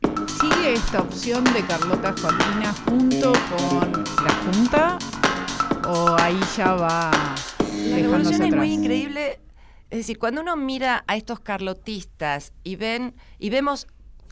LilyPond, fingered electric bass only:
\new Staff \with { instrumentName = "Fingered electric bass" } { \clef bass \time 4/4 \key dis \minor \tempo 4 = 127 gis,16 r16 gis,,16 gis,,16 gis,16 r16 fis,,16 fis,,16 fis,16 r16 fis,,16 fis,,16 fis,16 r16 fis,,16 fis,,16 | dis,16 r16 ais,,16 ais,,16 dis,16 r16 ais,,16 ais,,16 cis,16 r16 cis16 cis16 cis,16 r16 cis16 cis16 | gis,16 r16 gis,,16 gis,,16 gis,16 r16 fis,,16 fis,,16 fis,16 r16 fis,,16 fis,,16 fis,16 r16 fis,,16 fis,,16 | r1 |
gis,2. r4 | r1 | }